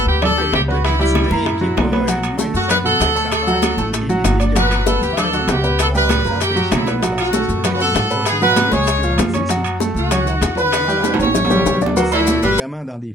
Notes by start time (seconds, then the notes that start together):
Already playing: B3 B4 B5
0.06 D2 G4, high conga
0.22 D4 A4 D5 D6, high bongo, high conga, low conga, high timbale
0.38 G4 G5 G6, high conga
0.52 C#2 G4, high bongo, low bongo, high conga, high timbale, low timbale
0.68 B3 F#4 B4 B5, high conga
0.84 E4, high bongo, high conga, high timbale
0.99 G3 E4 G4 G5, high conga
1.15 high bongo, high conga, high timbale
1.31 F#2 A#3 A#4 A#5, high bongo, high conga
1.46 high bongo, high conga, high timbale
1.61 F#3 F#4 F#5, high bongo, high conga
1.77 B1, high bongo, low bongo, high conga, high timbale, low timbale
1.92 B3 B4 B5, high bongo, high conga, high timbale
2.08 F#3 F#4 F#5, high bongo, high conga, high timbale, maracas
2.23 high conga, high timbale, maracas
2.39 A3 A4 A5, high bongo, high conga, maracas
2.54 F#2 F#4, high conga, maracas
2.69 B3 B4 B5, high bongo, high conga, low conga, high timbale, maracas
2.84 F#4 A4 F#5 F#6, high conga, low conga, maracas
3.00 D2, high bongo, low bongo, high conga, high timbale, maracas
3.16 A3 A4 A5, high conga, maracas
3.31 A4, high bongo, high conga, high timbale, maracas
3.47 F#3 F#4 F#5, high conga, maracas
3.62 high bongo, high conga, high timbale, maracas
3.77 A1 A3 A4 A5, high bongo, high conga, maracas
3.94 high bongo, high timbale, maracas
4.09 F#3 F#4 F#5, high bongo, maracas
4.24 G1, high bongo, low bongo, high conga, high timbale, low timbale, maracas
4.40 D4 D5 D6, high bongo, high conga, high timbale, maracas
4.55 F#3 F#4 B4 F#5, high bongo, high conga, high timbale, maracas
4.71 high timbale, maracas
4.86 B3 A4 B4 B5, high bongo, high conga, maracas
5.01 D2 G4, high conga, maracas
5.17 D4 A4 D5 D6, high bongo, high conga, low conga, high timbale, maracas
5.33 F#4 F#5 F#6, high conga, low conga, maracas
5.47 C#2 G4, high bongo, low bongo, high conga, high timbale, low timbale, maracas
5.63 B3 B4 B5, high conga, maracas
5.79 A4, high bongo, high conga, high timbale, maracas
5.94 G3 G4 B4 G5, high conga, maracas
6.09 high bongo, high conga, high timbale, maracas
6.25 F#2 A#3 A#4 A#5, high bongo, high conga, maracas
6.40 G4, high bongo, high conga, high timbale, maracas
6.56 F#3 F#4 F#5, high bongo, high conga, maracas
6.71 B1 E4, high bongo, low bongo, high conga, high timbale, low timbale, maracas
6.87 B3 B4 B5, high bongo, high conga, high timbale, maracas
7.02 F#3 F#4 F#5, high bongo, high conga, high timbale, maracas
7.18 F#4, high conga, high timbale, maracas
7.33 A3 A4 A5, high bongo, high conga, maracas
7.49 F#2, high conga, maracas
7.64 B3 F#4 B4 B5, high bongo, high conga, low conga, high timbale, maracas
7.69 G4
7.74 F#4
7.80 F#4 A4 F#5 F#6, high conga, maracas
7.95 G#2, high bongo, low bongo, high timbale, maracas
8.10 B3 B4 B5, high conga, maracas
8.25 G#4, high bongo, high conga, high timbale, maracas
8.41 F#3 F#4 B4 F#5, high conga, maracas
8.56 high bongo, high conga, high timbale, maracas
8.72 C#2 G#3 G#4 C#5 G#5, high bongo, high conga, maracas
8.87 high bongo, high conga, high timbale, maracas
9.03 F3 F4 F5, high bongo, high conga, maracas
9.18 F#2, high bongo, low bongo, high conga, high timbale, low timbale, maracas
9.34 C#4 C#5 C#6, high bongo, high conga, high timbale, maracas
9.49 F#3 F#4 F#5, high bongo, high conga, high timbale, maracas
9.64 high conga, high timbale, maracas
9.80 A3 A4 A5, high bongo, high conga, maracas
9.94 C#2 F#4, high conga, maracas
10.11 C#4 C#5 C#6, high bongo, high conga, low conga, high timbale, maracas
10.27 F#4 F#5 F#6, high conga, maracas
10.41 E2, high bongo, low bongo, high timbale, maracas
10.57 B3 B4 B5, high conga, maracas
10.72 high bongo, high conga, high timbale, maracas
10.88 G3 G4 G5, high conga, maracas
11.04 high bongo, high conga, high timbale, maracas
11.14 high conga, high timbale
11.19 A1 C#4 C#5 C#6, high bongo, maracas
11.24 high conga, low timbale
11.35 high bongo, low conga, maracas
11.45 low conga, low timbale
11.50 G3 G4 G5, low bongo, maracas
11.55 low conga, low timbale
11.65 D2, low bongo, maracas
11.76 low conga
11.81 D4 D5 D6, low bongo, maracas
11.86 low conga, low timbale
11.97 F#3 F#4 F#5, cowbell, low agogo, maracas
12.12 A3 E4 A4 D5, cowbell, high conga, low agogo, maracas
12.27 cowbell, high conga, low timbale, maracas
12.42 G1 G3 G4 B4 G5, cowbell, high conga, low agogo, maracas